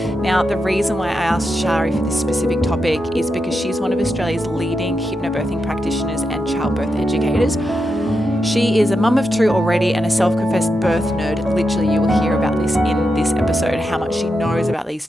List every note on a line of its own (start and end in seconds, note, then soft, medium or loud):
0.04 1.27 C#2 soft
0.19 0.45 G#4 soft
0.34 0.61 C#5 soft
0.52 0.77 E4 soft
0.67 0.93 G#4 soft
0.84 1.09 E4 soft
0.99 1.24 C#5 soft
1.14 1.30 E4 soft
1.30 1.92 D2 soft
1.47 1.72 F#4 soft
1.63 1.88 C#5 soft
1.78 1.95 D4 soft
1.94 2.60 D2 soft
2.10 2.38 F#4 soft
2.28 2.55 B4 soft
2.44 2.62 B3 soft
2.61 3.97 E2 soft
2.80 3.08 E4 soft
2.95 3.25 G#4 soft
3.15 3.43 B3 soft
3.31 3.60 E4 soft
3.51 3.78 B3 soft
3.69 3.96 G#4 soft
3.87 4.03 B3 soft
4.03 5.32 A1 soft
4.19 4.46 E4 soft
4.37 4.64 A4 soft
4.54 4.80 C#4 soft
4.71 4.97 E4 soft
4.88 5.13 C#4 soft
5.04 5.29 A4 soft
5.21 5.36 C#4 soft
5.37 6.63 C#2 soft
5.53 5.77 E4 soft
5.69 5.94 G#4 medium
5.84 6.09 C#4 soft
6.00 6.25 E4 soft
6.16 6.42 C#4 soft
6.32 6.59 G#4 soft
6.47 6.65 C#4 soft
6.64 7.32 D2 soft
6.81 7.09 D4 soft
6.97 7.27 F#4 medium
7.17 7.35 A3 soft
7.35 8.03 E2 soft
7.53 7.81 D4 soft
7.69 7.98 E4 medium
7.87 8.05 G#3 soft
8.06 9.47 A2 soft
8.24 8.53 C#4 soft
8.43 8.72 E4 soft
8.61 8.90 A3 soft
8.79 9.08 C#4 soft
8.96 9.26 A3 soft
9.15 9.44 E4 soft
9.32 9.50 A3 soft
9.49 10.78 A2 soft
9.49 9.87 A5 soft
9.73 10.09 C#5 soft
9.96 10.31 E4 soft
10.18 10.69 A3 soft
10.18 10.53 C#5 soft
10.39 10.73 A5 soft
10.50 10.82 E3 soft
10.60 10.82 E4 soft
10.83 12.06 C#2 medium
10.83 11.16 G#5 medium
11.04 11.37 C#5 soft
11.24 11.58 E4 soft
11.45 11.96 G#3 soft
11.45 11.79 C#5 soft
11.67 12.01 G#5 soft
11.77 12.09 G#2 soft
11.88 12.09 E4 soft
12.09 12.71 D2 medium
12.09 12.43 F#5 medium
12.30 12.65 C#5 soft
12.53 12.74 F#4 soft
12.75 13.38 D2 medium
12.75 13.09 F#5 medium
12.97 13.32 B4 soft
13.19 13.40 F#4 soft
13.40 14.74 E2 soft
13.40 13.76 E5 medium
13.63 13.99 B4 soft
13.85 14.21 G#4 soft
14.08 14.64 G#3 soft
14.08 14.45 B4 soft
14.32 14.70 E5 soft
14.45 14.74 B2 soft
14.55 14.74 G#4 soft